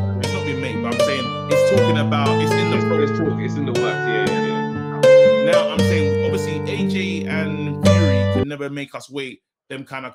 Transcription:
Already playing: nylon-string guitar G2
0.22 nylon-string guitar D3, twelve-string acoustic guitar A#4
0.75 nylon-string guitar A#3
0.92 twelve-string acoustic guitar D#5
0.99 twelve-string acoustic guitar D5
1.25 nylon-string guitar D3
1.51 twelve-string acoustic guitar C5
1.74 nylon-string guitar A2, twelve-string acoustic guitar B4
2.24 nylon-string guitar E3, twelve-string acoustic guitar A4
2.51 twelve-string acoustic guitar G#4
2.74 nylon-string guitar A3
3.25 nylon-string guitar E3
3.74 nylon-string guitar D3, twelve-string acoustic guitar F#4
4.25 nylon-string guitar A3, twelve-string acoustic guitar A4
4.75 nylon-string guitar D3
5.03 twelve-string acoustic guitar C5
5.25 nylon-string guitar A3
5.53 twelve-string acoustic guitar D5
5.76 nylon-string guitar G2, twelve-string acoustic guitar A#4
6.28 nylon-string guitar D3
6.78 nylon-string guitar G3
7.31 nylon-string guitar D3
7.83 nylon-string guitar G2, twelve-string acoustic guitar B4 D5
8.34 nylon-string guitar B3 D4 G4

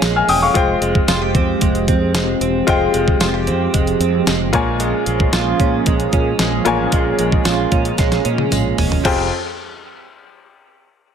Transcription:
Already playing: grand piano A#2 F4 A#4 C#5 G#5, analog synth pad F3 A#3 C#4 G#4, clean electric guitar C#4 F4
0.02 fretless electric bass A#1, clean electric guitar G#3, snare, closed hi-hat, tambourine
0.16 grand piano G#5 F6
0.28 fretless electric bass E1, clean electric guitar C#4, grand piano G5 D#6, open hi-hat
0.42 grand piano F5 C#6
0.54 fretless electric bass F1, analog synth pad F3 G#3 C4 G4, clean electric guitar G#3, grand piano G#3 F4 C5 G5, kick, closed hi-hat
0.81 fretless electric bass F1, clean electric guitar G#3, closed hi-hat
0.95 kick
1.08 fretless electric bass F1, clean electric guitar F4, snare, closed hi-hat, tambourine
1.22 clean electric guitar G4
1.34 fretless electric bass F2, clean electric guitar C4, kick, closed hi-hat
1.61 fretless electric bass F1, clean electric guitar G#3, kick, closed hi-hat
1.75 closed hi-hat
1.88 fretless electric bass F2, clean electric guitar C4, kick, closed hi-hat
2.14 fretless electric bass F1, clean electric guitar G#3, snare, closed hi-hat, tambourine
2.41 fretless electric bass E1, clean electric guitar C4, closed hi-hat
2.67 fretless electric bass F1, grand piano G#3 F4 C5 G5, clean electric guitar G#3, kick, closed hi-hat
2.94 fretless electric bass F1, clean electric guitar G#3, closed hi-hat
3.08 kick
3.20 fretless electric bass F1, clean electric guitar F4, snare, closed hi-hat, tambourine
3.34 clean electric guitar G4
3.47 fretless electric bass F2, clean electric guitar C4, closed hi-hat
3.74 fretless electric bass F1, clean electric guitar G#3, kick, closed hi-hat
3.87 closed hi-hat
4.00 fretless electric bass F2, clean electric guitar C4, closed hi-hat
4.27 fretless electric bass F1, clean electric guitar G#3, snare, closed hi-hat, tambourine
4.53 fretless electric bass A#1, grand piano A#2 F4 A#4 C#5 G#5, clean electric guitar G#3, analog synth pad A#3 C#4 G#4, kick, closed hi-hat
4.80 clean electric guitar G#3, closed hi-hat
5.06 fretless electric bass A#1, clean electric guitar G#3, closed hi-hat
5.20 kick
5.33 fretless electric bass A#1, clean electric guitar F4, snare, closed hi-hat, tambourine
5.60 fretless electric bass A#2, clean electric guitar C#4, kick, closed hi-hat
5.86 fretless electric bass A#1, clean electric guitar G#3, kick, closed hi-hat
6.00 closed hi-hat
6.13 fretless electric bass A#2, clean electric guitar C#4, kick, closed hi-hat
6.39 fretless electric bass A#1, clean electric guitar G#3, snare, closed hi-hat, tambourine
6.65 fretless electric bass A1, grand piano A#2 F4 A#4 C#5 G#5, clean electric guitar C#4, closed hi-hat
6.92 fretless electric bass A#1, clean electric guitar G#3, kick, closed hi-hat
7.19 fretless electric bass A#1, clean electric guitar G#3, closed hi-hat
7.32 kick
7.45 fretless electric bass A#1, clean electric guitar F4, snare, closed hi-hat, tambourine
7.72 fretless electric bass A#2, clean electric guitar C#4, kick, closed hi-hat
7.85 closed hi-hat
7.98 fretless electric bass A#1, clean electric guitar G#3, kick, snare, closed hi-hat
8.12 snare, closed hi-hat
8.25 fretless electric bass A#2, clean electric guitar C#4, closed hi-hat
8.38 high tom
8.52 fretless electric bass A#1, clean electric guitar G#3, closed hi-hat, mid tom, tambourine
8.78 fretless electric bass E1, clean electric guitar C#4, floor tom, open hi-hat
8.92 floor tom
9.04 fretless electric bass F1, grand piano F2 F4 G#4 C5 G5, clean electric guitar F3 G#3 C4 G4, kick, crash, tambourine

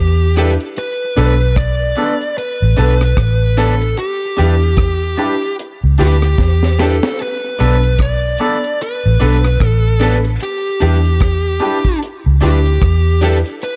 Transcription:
Already playing: fingered electric bass E2, lead electric guitar G4
0.36 upright piano D4 E4 G4, clean electric guitar D4 G4 B4, lead electric guitar A4, cross-stick, closed hi-hat
0.60 closed hi-hat
0.77 lead electric guitar B4, closed hi-hat
1.16 fingered electric bass B1, upright piano B3 D4 A4, clean electric guitar D4 A4 B4, closed hi-hat
1.41 closed hi-hat
1.56 lead electric guitar D5, kick, cross-stick, closed hi-hat
1.96 upright piano B3 D4 A4, clean electric guitar D4 A4 B4, closed hi-hat
2.21 closed hi-hat
2.38 lead electric guitar B4, closed hi-hat
2.62 fingered electric bass A1
2.77 fingered electric bass B1, upright piano B3 D4 A4, clean electric guitar D4 A4 B4, closed hi-hat
3.01 cross-stick, closed hi-hat
3.17 fingered electric bass A1, kick, cross-stick, closed hi-hat
3.57 upright piano B3 D4 A4, clean electric guitar D4 A4 B4, lead electric guitar A4, cross-stick, closed hi-hat
3.80 muted clean electric guitar stroke, closed hi-hat
3.97 lead electric guitar G4, closed hi-hat
4.37 fingered electric bass E2, clean electric guitar D4 G4 B4, upright piano D4 E4 G4, closed hi-hat
4.62 closed hi-hat
4.77 kick, cross-stick, closed hi-hat
5.16 clean electric guitar D4 G4 B4, upright piano D4 E4 G4, closed hi-hat
5.42 closed hi-hat
5.59 closed hi-hat
5.84 fingered electric bass C#2
5.98 fingered electric bass D2, upright piano D4 E4 G4, clean electric guitar D4 G4 B4, lead electric guitar G4, closed hi-hat
6.22 cross-stick, closed hi-hat
6.38 fingered electric bass E2, kick, snare
6.63 snare
6.79 upright piano D4 E4 G4, clean electric guitar D4 G4 B4, lead electric guitar A4, snare
7.03 snare
7.19 lead electric guitar B4, closed hi-hat
7.59 fingered electric bass B1, upright piano B3 D4 A4, clean electric guitar D4 A4 B4, closed hi-hat
7.83 closed hi-hat
7.98 lead electric guitar D5, kick, cross-stick, closed hi-hat
8.38 upright piano B3 D4 A4, clean electric guitar D4 A4 B4, closed hi-hat
8.64 closed hi-hat
8.82 lead electric guitar B4, closed hi-hat
9.06 fingered electric bass A1
9.20 fingered electric bass B1, upright piano B3 D4 A4, clean electric guitar D4 A4 B4, closed hi-hat
9.44 cross-stick, closed hi-hat
9.60 fingered electric bass A1, kick, cross-stick, closed hi-hat
9.67 lead electric guitar A4
10.00 upright piano B3 D4 A4, clean electric guitar D4 A4 B4, lead electric guitar A4, cross-stick, closed hi-hat
10.24 muted clean electric guitar stroke, closed hi-hat
10.40 lead electric guitar G4, closed hi-hat
10.80 fingered electric bass E2, clean electric guitar D4 G4 B4, upright piano D4 E4 G4, closed hi-hat
11.05 closed hi-hat
11.20 kick, cross-stick, closed hi-hat
11.60 clean electric guitar D4 G4 B4, upright piano D4 E4 G4, closed hi-hat
11.85 kick, closed hi-hat
12.03 closed hi-hat
12.26 fingered electric bass C#2
12.41 fingered electric bass D2, clean electric guitar D4 G4 B4, upright piano D4 E4 G4, lead electric guitar G4, closed hi-hat
12.66 closed hi-hat
12.82 fingered electric bass E2, kick, cross-stick, closed hi-hat
13.21 clean electric guitar D4 G4 B4, upright piano D4 E4 G4, lead electric guitar A4, closed hi-hat
13.46 closed hi-hat
13.62 lead electric guitar B4, closed hi-hat

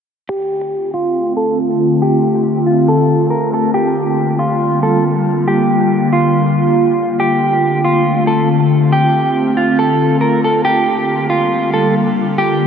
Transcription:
0.29 ambient pad D3 A3 C4 F4, clean electric guitar G4
0.94 clean electric guitar F4
1.37 clean electric guitar A4
2.02 clean electric guitar G4
2.66 clean electric guitar F4
2.88 clean electric guitar A4
3.30 clean electric guitar A#4
3.54 clean electric guitar A4
3.74 ambient pad G3 A#3 F4, clean electric guitar G4
4.39 clean electric guitar F4
4.83 clean electric guitar A4
5.48 clean electric guitar G4
6.13 clean electric guitar F4
7.20 ambient pad A3 C4, clean electric guitar G4
7.84 clean electric guitar F4
8.27 clean electric guitar A4
8.93 clean electric guitar G4
9.57 clean electric guitar F4
9.79 clean electric guitar A4
10.21 clean electric guitar A#4
10.44 clean electric guitar A4
10.65 ambient pad D3 G3 A#3, clean electric guitar G4
11.30 clean electric guitar F4
11.74 clean electric guitar A4
12.38 clean electric guitar G4

